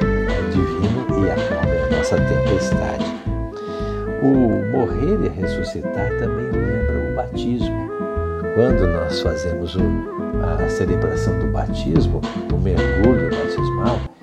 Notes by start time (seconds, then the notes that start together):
0.00 G1 G3 B3 D4 A4, kick
0.28 B4, snare
0.40 G3 B3 D4 A4
0.55 E2 G4, kick
0.69 snare
0.81 G3 B3 D4, snare
0.95 E4
1.09 A1 A3 C4 E4 G4, kick
1.24 B4
1.36 C5, snare
1.49 A3 C4 E4 D5
1.63 B1 C5, kick
1.77 snare
1.90 A3 C4 E4 B4, snare
2.02 C5
2.17 C2 G3 C4 E4, kick
2.45 snare
2.59 G3 C4 E4
2.72 E2 G#3 B3 E4, kick
2.85 snare
2.99 G#3 B3 E4, snare
3.13 snare
3.26 A1 A3 C4 E4
3.52 G#4
3.67 A3 C4 E4
3.80 G#1
4.06 A3 C4 E4 A4
4.33 F1 A3 C4 F4 C5
4.48 C5
4.62 B4
4.74 A3 C4 F4 A4
4.88 F1 G#4
5.15 A3 C4 F4
5.41 E1 G#3 B3 E4 B4
5.67 E5
5.82 G#3 B3 E4 C5
5.96 B1 B4
6.10 A4
6.24 G#3 B3 E4 G#4
6.39 A4
6.51 B1 B3 D4 F4 B4
6.80 D2
6.92 B3 D4 F4
7.08 B1
7.32 A1 B3 D4 F4
7.60 A1 A3 C4 E4
7.89 G#4
7.99 A3 C4 E4
8.16 E2
8.41 A3 C4 E4 A4
8.68 F1 A3 C4 F4 C5
8.83 D5
8.96 C5
9.10 A3 C4 F4 B4
9.25 D#2 C5
9.51 A3 C4 F4
9.78 E1 G#3 B3 E4
10.06 G#4
10.12 F4
10.18 G#3 B3 E4 G#4
10.33 G#1 G#4
10.58 G#3 B3 E4 A4
10.86 A1 A3 C4 E4 A4
11.15 A1
11.26 A3 C4 E4
11.42 G#1
11.68 E1 A3 C4 E4
11.94 F1 A3 C4 F4, kick
12.23 snare
12.35 A3 C4 F4
12.50 C2, kick
12.76 A3 C4 F4 B4, snare
13.03 F1 A3 C4 F4 C5, kick
13.16 B4
13.29 A4, snare
13.42 A3 C4 F4
13.57 C2 F4, kick
13.83 A3 C4 E4, snare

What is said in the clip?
é, divino e acalme a nossa tempestade. O morrer e ressuscitar também lembra o batismo. Quando nós fazemos o, a celebração do batismo, o mergulho batismal,